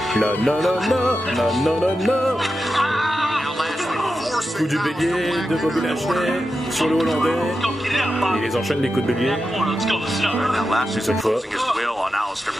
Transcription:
0.00 0.35 D2 medium
0.00 0.19 F#4 soft
0.00 0.35 F#4 medium
0.00 0.12 A5 medium
0.10 0.31 A3 soft
0.10 0.36 C#6 medium
0.24 0.44 A2 soft
0.35 0.85 D2 soft
0.35 0.88 F#4 medium
0.35 0.49 B5 medium
0.48 0.69 F#4 soft
0.48 0.76 A5 medium
0.61 0.81 A3 soft
0.74 0.86 A2 soft
0.74 0.86 F#5 medium
0.86 1.35 F#2 medium
0.86 1.36 A4 medium
0.86 0.91 A5 medium
0.98 1.19 F#4 soft
0.98 1.27 C#6 medium
1.12 1.31 A3 soft
1.25 1.44 F#3 soft
1.25 1.39 B5 medium
1.36 1.85 F#2 soft
1.36 1.86 F#4 medium
1.36 1.87 A5 medium
1.50 1.69 F#4 soft
1.62 1.82 A3 soft
1.75 1.87 F#3 soft
1.87 2.35 G2 soft
1.87 2.36 E4 soft
1.87 1.93 G5 medium
1.99 2.20 E4 soft
1.99 2.25 F#5 medium
2.12 2.32 B3 soft
2.25 2.45 G3 soft
2.25 2.32 E5 soft
2.37 2.88 G2 soft
2.37 2.91 B4 soft
2.37 2.77 G5 soft
2.50 2.71 E4 soft
2.63 2.84 B3 soft
2.77 2.90 G3 soft
2.77 2.83 F#5 soft
2.90 3.41 A2 soft
2.90 3.37 A4 soft
2.90 4.43 E5 medium
3.03 3.24 E4 soft
3.17 3.37 D4 soft
3.30 3.50 E3 soft
3.43 3.92 A2 soft
3.43 3.70 B4 soft
3.55 3.76 E4 soft
3.69 3.89 D4 soft
3.69 3.94 A4 soft
3.80 3.94 E3 soft
3.93 4.45 A2 soft
3.93 4.19 G4 soft
4.06 4.28 E4 soft
4.20 4.41 C#4 soft
4.20 4.48 A4 soft
4.33 4.54 E3 soft
4.46 4.97 A2 soft
4.46 4.73 B4 soft
4.59 4.80 E4 soft
4.71 4.93 C#4 soft
4.71 4.99 A4 soft
4.85 4.98 E3 soft
4.98 5.48 D2 soft
4.98 5.40 F#3 medium
4.98 5.38 F#5 medium
5.11 5.32 F#4 soft
5.23 5.44 D4 soft
5.37 5.58 A2 soft
5.37 5.52 G3 medium
5.37 5.49 G5 soft
5.49 5.98 D2 soft
5.49 5.76 A3 medium
5.49 5.75 A5 medium
5.61 5.83 F#4 soft
5.74 6.01 B3 medium
5.74 5.95 D4 soft
5.74 5.84 B5 medium
5.86 6.00 A2 soft
6.00 6.51 D2 soft
6.00 6.28 A3 medium
6.00 6.10 A5 soft
6.13 6.34 F#4 soft
6.26 6.47 C4 soft
6.26 6.52 C4 medium
6.26 6.35 C6 soft
6.40 6.60 A2 soft
6.52 7.02 D2 soft
6.52 6.78 B3 medium
6.52 6.77 B5 medium
6.65 6.85 F#4 soft
6.76 7.05 A3 medium
6.76 6.98 C4 soft
6.76 7.01 A5 medium
6.91 7.04 A2 soft
7.01 7.52 G2 soft
7.01 7.41 B3 medium
7.01 7.39 B5 medium
7.17 7.36 G4 soft
7.29 7.49 B3 soft
7.40 7.61 D3 soft
7.40 7.46 A3 medium
7.40 7.55 A5 medium
7.54 8.02 G2 soft
7.54 7.60 B3 medium
7.54 7.65 B5 medium
7.66 7.74 C#4 medium
7.66 7.86 G4 soft
7.66 7.74 C#6 medium
7.79 7.99 B3 soft
7.91 8.12 D3 soft
7.91 8.05 D4 medium
7.91 8.06 D6 medium
8.03 8.52 G2 soft
8.03 8.30 B3 medium
8.03 8.29 B5 medium
8.16 8.37 G4 soft
8.29 8.39 A3 medium
8.29 8.50 B3 soft
8.29 8.55 A5 medium
8.42 8.62 D3 soft
8.53 9.03 G2 soft
8.53 8.63 G3 medium
8.53 8.79 G5 medium
8.68 8.88 G4 soft
8.79 9.05 G3 medium
8.79 9.00 B3 soft
8.79 9.05 G5 medium
8.93 9.05 D3 soft
9.04 9.54 A2 medium
9.04 9.45 E3 medium
9.04 9.44 E5 medium
9.19 9.38 E4 soft
9.31 9.51 A3 soft
9.42 9.63 E3 soft
9.42 9.57 F#3 medium
9.42 9.53 F#5 medium
9.53 10.05 A2 soft
9.53 9.80 G3 medium
9.53 9.61 G5 medium
9.68 9.88 E4 soft
9.78 9.89 A3 medium
9.78 9.86 A5 medium
9.82 10.01 A3 soft
9.93 10.06 E3 soft
10.03 10.55 G2 medium
10.03 10.15 G3 medium
10.03 10.28 G5 medium
10.19 10.39 E4 soft
10.28 10.52 A3 soft
10.28 10.40 B3 medium
10.28 10.36 B5 medium
10.44 10.64 G3 soft
10.55 11.05 G2 medium
10.55 10.81 A3 medium
10.55 10.63 A5 medium
10.69 10.90 E4 soft
10.81 10.90 G3 medium
10.81 11.02 A3 medium
10.81 10.89 G5 medium
10.95 11.08 G3 soft
11.06 11.21 F#2 medium
11.06 11.21 A3 medium
11.06 11.21 A5 medium

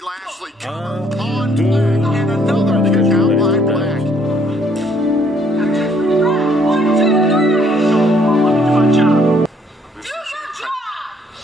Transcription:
0.52 4.49 A2 medium
0.52 9.46 D4 medium
0.52 9.46 D5 medium
0.60 4.49 D3 medium
0.68 4.48 G3 medium
0.75 6.05 C4 medium
1.17 5.32 E4 medium
4.49 9.46 E3 medium
4.53 9.46 A3 medium
4.76 9.46 D4 medium
5.12 9.46 F#4 medium
8.45 9.46 B2 medium

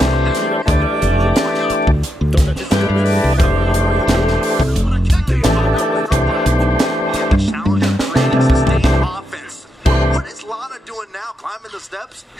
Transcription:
0.00 0.29 C2 medium
0.00 0.61 E3 medium
0.00 0.61 A3 medium
0.00 0.62 D4 medium
0.00 0.62 G4 medium
0.00 0.62 C5 medium
0.00 snare medium
0.00 closed hi-hat medium
0.35 snare soft
0.35 closed hi-hat medium
0.66 0.83 D2 medium
0.66 1.91 E3 medium
0.66 1.91 A3 medium
0.66 1.91 D4 medium
0.66 1.91 G4 medium
0.66 1.91 D5 medium
0.66 kick loud
0.66 closed hi-hat medium
1.02 1.31 F1 medium
1.02 closed hi-hat medium
1.36 snare loud
1.36 closed hi-hat medium
1.54 snare soft
1.70 muted fretless electric bass stroke soft
1.70 closed hi-hat medium
1.87 2.01 D2 medium
1.87 kick medium
2.03 closed hi-hat medium
2.21 2.50 D2 medium
2.37 kick medium
2.37 snare soft
2.37 closed hi-hat medium
2.55 muted fretless electric bass stroke soft
2.55 snare soft
2.71 2.87 G2 medium
2.71 3.33 E3 medium
2.71 3.33 A3 medium
2.71 3.33 D4 medium
2.71 3.34 G4 medium
2.71 3.33 B4 medium
2.71 2.88 G5 medium
2.71 snare medium
2.71 closed hi-hat medium
2.88 3.19 G2 medium
2.88 3.04 F5 medium
3.05 3.37 D5 medium
3.05 open hi-hat medium
3.24 3.38 C2 medium
3.37 3.98 F1 medium
3.37 4.62 E3 medium
3.37 4.63 A3 medium
3.37 4.63 D4 medium
3.37 4.63 G4 medium
3.37 4.63 C5 medium
3.37 kick loud
3.37 closed hi-hat medium
3.74 closed hi-hat medium
4.07 4.37 E1 medium
4.07 snare medium
4.07 closed hi-hat medium
4.27 snare soft
4.43 open hi-hat medium
4.60 4.74 C2 medium
4.60 kick medium
4.75 5.20 F1 loud
4.75 closed hi-hat medium
5.10 kick medium
5.10 closed hi-hat medium
5.27 5.41 C2 medium
5.43 5.73 A1 loud
5.43 6.05 E3 medium
5.43 6.06 A3 medium
5.43 6.05 D4 medium
5.43 6.06 G4 medium
5.43 6.06 A4 medium
5.43 snare medium
5.43 closed hi-hat medium
5.78 closed hi-hat medium
6.10 6.27 C2 medium
6.10 7.35 E3 medium
6.10 7.35 A3 medium
6.10 7.35 D4 medium
6.10 7.35 G4 medium
6.10 7.36 C5 medium
6.10 kick medium
6.10 closed hi-hat medium
6.46 6.75 B1 medium
6.46 closed hi-hat medium
6.79 snare loud
6.79 closed hi-hat medium
7.14 muted fretless electric bass stroke soft
7.14 snare soft
7.14 closed hi-hat medium
7.31 7.45 G2 medium
7.31 kick medium
7.48 high tom medium
7.65 7.95 G2 medium
7.65 high tom soft
7.82 snare medium
7.99 muted fretless electric bass stroke soft
7.99 snare medium
8.14 8.31 C3 medium
8.14 8.77 E3 medium
8.14 8.77 A3 medium
8.14 8.77 D4 medium
8.14 8.78 G4 medium
8.14 8.78 A4 medium
8.14 snare medium
8.33 8.62 C3 medium
8.33 mid tom medium
8.50 kick medium
8.67 8.81 C2 medium
8.67 floor tom medium
8.83 9.03 C2 medium
8.83 9.03 E3 medium
8.83 9.03 A3 medium
8.83 9.03 D4 medium
8.83 9.03 G4 medium
8.83 9.03 C5 medium
8.83 kick medium
8.83 snare medium
9.85 10.17 C2 medium
9.85 10.17 E3 medium
9.85 10.18 A3 medium
9.85 10.17 D4 medium
9.85 10.17 G4 medium
9.85 10.17 C5 medium
9.85 kick loud
9.85 crash medium

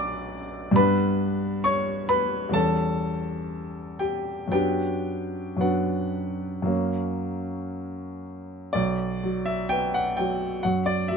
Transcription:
0.00 0.71 B1 medium
0.00 0.72 F#3 soft
0.00 0.73 B3 medium
0.00 0.74 D4 medium
0.00 0.80 D5 medium
0.00 0.80 E5 medium
0.00 0.81 D6 loud
0.00 0.81 E6 medium
0.71 2.49 G2 medium
0.71 2.50 G3 medium
0.71 2.51 B3 medium
0.76 2.52 D4 medium
0.76 1.62 B4 medium
0.76 1.66 B5 loud
1.64 2.07 C#5 medium
1.64 2.10 C#6 medium
2.09 2.53 B4 medium
2.09 2.56 B5 loud
2.49 4.47 E2 medium
2.49 4.48 G3 soft
2.49 4.48 C#4 soft
2.53 3.96 A4 medium
2.53 4.00 A5 medium
3.99 4.50 G4 medium
3.99 4.50 G5 medium
4.48 5.55 F#2 soft
4.48 5.57 F#3 soft
4.48 5.58 B3 soft
4.52 5.58 D4 soft
4.52 5.58 G4 medium
4.52 5.61 G5 medium
5.57 6.61 F#2 medium
5.57 6.63 F#3 soft
5.57 6.65 B3 soft
5.61 6.65 D4 soft
5.61 8.20 F#4 soft
5.61 8.23 F#5 medium
6.62 8.67 F#2 soft
6.62 8.68 F#3 soft
6.62 8.69 A#3 soft
6.68 8.70 C#4 soft
8.73 10.59 B1 medium
8.73 9.45 D5 medium
9.24 9.98 F#3 soft
9.46 9.69 E5 medium
9.69 10.45 B3 medium
9.69 9.93 G5 loud
9.94 10.17 F#5 medium
10.17 10.92 F#3 soft
10.17 10.63 G5 medium
10.63 11.16 F#2 medium
10.63 10.86 F#5 medium
10.86 11.09 D5 medium
11.08 11.16 F#3 soft
11.08 11.16 E5 medium

